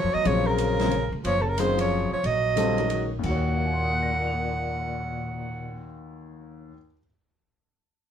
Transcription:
Already playing: tenor saxophone F3, soprano saxophone C#5
0.04 upright bass F2
0.12 upright bass E2, tenor saxophone F#3, soprano saxophone D#5
0.24 upright bass A#1, grand piano C#3 F#3 C4 F4 G#4, tenor saxophone F3, soprano saxophone C#5, ride
0.47 tenor saxophone C#3, soprano saxophone A#4
0.58 hi-hat pedal, ride
0.80 grand piano C#3 F#3 C4 F4 G#4, snare, ride
0.91 ride
1.12 upright bass C#2
1.25 upright bass F#1, tenor saxophone F3, soprano saxophone C#5, ride
1.40 tenor saxophone C3, soprano saxophone A4
1.45 tenor saxophone C#3, soprano saxophone A#4
1.58 grand piano C#3 F#3 C4 F4 G#4, tenor saxophone D#3, soprano saxophone C5, hi-hat pedal, ride
1.77 tenor saxophone F3, soprano saxophone C#5, ride
2.12 tenor saxophone F3, soprano saxophone C#5, muted upright bass stroke
2.24 upright bass A#1, tenor saxophone F#3, soprano saxophone D#5, ride
2.56 grand piano D3 G3 C4 F4 A4, hi-hat pedal, ride
2.78 grand piano D#3 G#3 C#4 F#4 A#4, ride
2.90 ride
3.19 grand piano D#2 D#3, tenor saxophone A#2
3.23 upright bass D#2, grand piano D#4, soprano saxophone F#5, kick, crash
3.28 grand piano F#4 C#5
3.57 grand piano F5
3.65 grand piano G#5
3.74 grand piano C6
3.82 grand piano D#6
3.92 grand piano F#6
4.03 grand piano A#6
4.15 grand piano C#7
4.27 grand piano F7

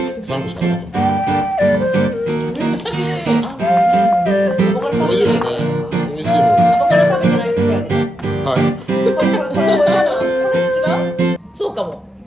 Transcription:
Already playing: shakuhachi C5
0.28 steel-string acoustic guitar F3 C4 F4 A4
0.61 steel-string acoustic guitar F3 C4 F4 A4
0.94 steel-string acoustic guitar G2 D3 G3 A#3 D4 A4, shakuhachi G5
1.26 steel-string acoustic guitar G2 D3 G3 A#3 D4 A4
1.58 steel-string acoustic guitar G2 D3 G3 A#3 D4 A4, shakuhachi D5
1.79 shakuhachi C5
1.93 steel-string acoustic guitar G2 D3 G3 A#3 D4 A4
2.13 shakuhachi A#4
2.26 steel-string acoustic guitar D#3 A#3 D#4 F#4 A#4
2.60 steel-string acoustic guitar D#3 A#3 D#4 F#4 A#4
2.93 steel-string acoustic guitar D#3 A#3 D#4 F#4 A#4
3.26 steel-string acoustic guitar D#3 A#3 D#4 F#4 A#4
3.59 steel-string acoustic guitar F3 G3 C4 G4 A4, shakuhachi F5
3.92 steel-string acoustic guitar F3 G3 C4 G4 A4
4.25 steel-string acoustic guitar F3 G3 C4 G4 A4, shakuhachi D#5
4.31 shakuhachi D5
4.47 shakuhachi C5
4.58 steel-string acoustic guitar F3 G3 C4 G4 A4, shakuhachi A4
4.81 shakuhachi A#4
4.91 steel-string acoustic guitar A#2 D3 F3 A#3 D4 A#4
5.25 steel-string acoustic guitar A#2 D3 F3 A#3 D4 A#4
5.58 steel-string acoustic guitar A#2 D3 F3 A#3 D4 A#4
5.91 steel-string acoustic guitar A#2 D3 F3 A#3 D4 A#4
6.24 steel-string acoustic guitar A#2 D3 F3 A#3 D4 A#4, shakuhachi F5
6.57 steel-string acoustic guitar A#2 D3 F3 A#3 D4 A#4
6.90 steel-string acoustic guitar A#2 D3 F3 A#3 D4 A#4, shakuhachi D5
7.12 shakuhachi C5
7.23 steel-string acoustic guitar A#2 D3 F3 A#3 D4 A#4
7.44 shakuhachi A#4
7.56 steel-string acoustic guitar G2 D3 F3 A#3 D4 G4
7.89 steel-string acoustic guitar G2 D3 F3 A#3 D4 G4
8.22 steel-string acoustic guitar G2 D3 F3 A#3 D4 G4
8.55 steel-string acoustic guitar G2 D3 F3 A#3 D4 G4
8.88 steel-string acoustic guitar C3 G3 C4 E4 G4, shakuhachi C5
9.21 steel-string acoustic guitar C3 G3 C4 E4 G4
9.54 steel-string acoustic guitar C3 G3 C4 E4 G4, shakuhachi F5
9.60 shakuhachi E5
9.77 shakuhachi D5
9.87 steel-string acoustic guitar C3 G3 C4 E4 G4
10.08 shakuhachi C5
10.20 steel-string acoustic guitar F3 C4 F4 A4
10.53 steel-string acoustic guitar F3 C4 F4 A4
10.86 steel-string acoustic guitar F3 C4 F4 A4
11.18 steel-string acoustic guitar F3 C4 F4 A4

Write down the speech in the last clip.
3個しかなかったの多分。美味しい。あんもうないのよね。アボカド美味しいよ食べてないね。美味しいのよ。アボカド食べてない人手挙げて。はこれこれこれこれ多分これ違うそうかも